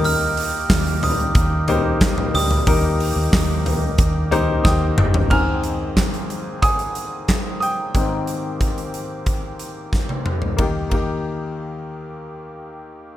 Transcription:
<<
  \new Staff \with { instrumentName = "Glockenspiel" } { \time 4/4 \key ees \major \tempo 4 = 91 f'''4. ees'''2 ees'''8~ | ees'''2. r4 | r1 | r1 |
r1 | }
  \new Staff \with { instrumentName = "Grand piano" } { \time 4/4 \key ees \major << { r1 | r2. <g'' ees'''>4 | <aes'' f'''>4. r8 <aes'' ees'''>4. <g'' ees'''>8~ | <g'' ees'''>2.~ <g'' ees'''>8 r8 |
r1 | } \\ { <bes ees' g' bes'>4. r4 <bes ees' g' c''>4. | <bes ees' g' bes'>2 r8 <bes ees' g' c''>4. | r1 | r1 |
<bes ees' g'>8 <bes ees' g'>2.~ <bes ees' g'>8 | } >> }
  \new Staff \with { instrumentName = "Grand piano" } { \clef bass \time 4/4 \key ees \major ees4 r2 r8 g8~ | g4 r2. | <aes, ees c'>1 | <aes, ees c'>1 |
ees,8 ees,2.~ ees,8 | }
  \new Staff \with { instrumentName = "Harmonium" } { \time 4/4 \key ees \major g'1~ | g'1 | aes'1 | g'1 |
<ees bes g'>1 | }
  \new Staff \with { instrumentName = "Harmonium" } { \time 4/4 \key ees \major <bes ees'>1~ | <bes ees'>1 | <bes c'>1~ | <bes c'>1 |
r1 | }
  \new Staff \with { instrumentName = "Fingered electric bass" } { \clef bass \time 4/4 \key ees \major ees,4 ees,4 ees,4. d,8 | ees,8. ees,16 ees,4 ees,4 ees,8 g,,8 | r1 | r1 |
r1 | }
  \new DrumStaff \with { instrumentName = "Drums" } \drummode { \time 4/4 <hho hhp>8 <hho hhp>8 <hc hho hhp bd sn>16 hho16 <hho hhp tomfh>16 hhp16 <hho hhp bd>8 <hho hhp tomfh>8 <hc hho hhp bd sn>16 tomfh16 <hho hhp>16 tomfh16 | <hho hhp bd>8 <hho hhp>8 <hc hho hhp bd sn>8 <hho hhp tomfh>8 <hho hhp bd>8 <hho hhp tomfh>8 <bd sn>8 toml16 tomfh16 | <cymc bd>8 hh8 <hc hh bd sn>16 hh16 hh8 <hh bd>16 hh16 hh8 <hc hh bd sn>8 hh8 | <hh bd>8 hh8 <hh bd>16 hh16 hh8 <hh bd>8 hh8 <bd sn>16 tommh16 toml16 tomfh16 |
<bd cymr>8 <bd cymr>8 r4 r4 r4 | }
>>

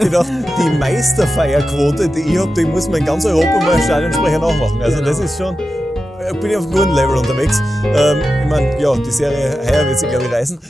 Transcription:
<<
  \new Staff \with { instrumentName = "Mandolin" } { \time 2/4 \key fis \mixolydian \tempo 4 = 81 r8 ais'16 gis'16 fis'8 gis'8 | e''4 r4 | r8 g'16 ais'16 g'8 ais'8 | gis'4. r8 |
r4 \tuplet 3/2 { ais'4 cis''8 } | \tuplet 3/2 { bis'4 gis'8 } fis'8. r16 | r4 \tuplet 3/2 { gis'4 bis'8 } | }
  \new Staff \with { instrumentName = "Nylon-string guitar" } { \time 2/4 \key fis \mixolydian bis,8 <gis bis fis'>8 bis,8 <gis bis fis'>8 | cis8 <b cis' e'>8 gis8 <b cis' e'>8 | dis8 <cis' dis' g'>8 ais8 <cis' dis' g'>8 | gis8 <gis' ais' b'>8 dis8 <gis' ais' b'>8 |
fis8 <e' fis' ais'>8 cis8 <e' fis' ais'>8 | gis8 <fis' gis' bis'>8 dis8 <fis' gis' bis'>8 | ais8 <gis' ais' d''>8 eis8 <gis' ais' d''>8 | }
  \new Staff \with { instrumentName = "Upright bass" } { \clef bass \time 2/4 \key fis \mixolydian bis,,4 bis,,4 | cis,4 gis,,4 | dis,4 ais,,4 | gis,,4 dis,4 |
fis,4 cis,4 | gis,4 bis,,4 | ais,,4 eis,4 | }
>>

